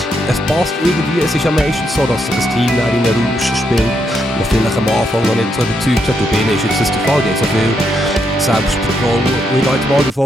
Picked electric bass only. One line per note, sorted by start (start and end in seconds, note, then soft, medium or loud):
0.12 0.61 G1 medium
0.84 1.09 D2 medium
1.21 1.46 B1 medium
1.58 1.82 C2 medium
1.95 2.20 C2 medium
2.32 2.56 C2 medium
2.68 2.93 C2 medium
3.05 3.29 C2 medium
3.42 3.66 C2 medium
3.78 4.02 C2 medium
4.14 4.38 C2 medium
4.51 5.00 C2 medium
5.23 5.48 G2 medium
5.59 5.84 A1 medium
5.97 6.22 G1 medium
6.32 6.57 G1 medium
6.69 6.94 G1 medium
7.05 7.30 G1 medium
7.42 7.67 G1 medium
7.78 8.03 G1 medium
8.17 8.41 G1 medium
8.51 8.76 G1 medium
8.88 9.38 G1 medium
9.61 9.86 D2 medium
9.98 10.10 B1 medium